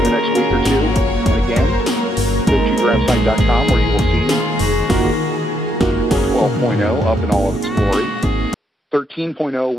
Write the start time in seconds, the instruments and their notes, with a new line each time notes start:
Already playing: ambient pad F#3 A#3 A#4, fm electric piano A#3 C#4 F4 F#4 A#4, analog polysynth F#4 A#4 C#5, tenor saxophone A#4
0.05 closed hi-hat
0.34 fm electric piano A#3 C#4 F#4 A#4 F5, violin section G#4, closed hi-hat
0.51 fm bass F1, violin section F#4
0.65 fm bass G#1, snare, closed hi-hat, tambourine
0.96 fm bass F#1, violin section C#5, kick, closed hi-hat
1.26 fm bass F1, violin section C#5, kick, closed hi-hat
1.41 violin section C#5
1.56 fm bass F#1, violin section C5, kick, closed hi-hat
1.80 violin section A4
1.86 violin section A#4, snare, closed hi-hat, tambourine
2.17 fm bass G1, open hi-hat
2.47 fm bass G#1, ambient pad D#3 G#4, fm electric piano G#3 A#3 D#4 G#4 A#4, analog polysynth D#4 G#4 C5, tenor saxophone A#4, kick, closed hi-hat
2.77 fm electric piano G#3 A#3 D#4 G#4 A#4, tenor saxophone A#4, closed hi-hat
2.93 fm bass C2
3.08 fm bass A#1, tenor saxophone G#4, snare, closed hi-hat, tambourine
3.38 fm bass G#1, tenor saxophone G#4, kick, closed hi-hat
3.68 fm bass A#1, kick, closed hi-hat
3.99 fm bass F2, kick, closed hi-hat
4.29 tenor saxophone F4, snare, closed hi-hat, tambourine
4.59 fm bass F1, tenor saxophone F#4, open hi-hat
4.89 fm bass F#1, ambient pad F#3 F5, fm electric piano A#3 D#4 F4 F#4 A#4, analog polysynth A#3 F#4 A#4, kick, snare, crash
5.80 fm bass F#1, fm electric piano A#3 D#4 F4 F#4 A#4, analog polysynth A#3 F#4 A#4, kick, snare
6.10 fm bass F#1, ambient pad A#2 G#3 F#4, fm electric piano A#3 C#4 F#4 G#4, analog polysynth A#3 C#4 G#4, kick, snare, crash
6.18 fm electric piano A#4
6.41 mid tom
6.56 mid tom
6.71 mid tom
7.02 floor tom
7.17 floor tom
7.32 fm bass G#1, fm electric piano A#3 C4 D#4 G#4, kick, closed hi-hat, crash
7.62 tenor saxophone F#4, closed hi-hat
7.77 fm bass G#2, kick, closed hi-hat
7.92 snare, closed hi-hat
8.22 fm bass G#1, fm electric piano A#3 C4 D#4 G#4, tenor saxophone G#4, kick, closed hi-hat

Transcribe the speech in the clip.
in the next week or two. And again, go to draftsite.com where you will see 12.0 up in all of its glory. 13.0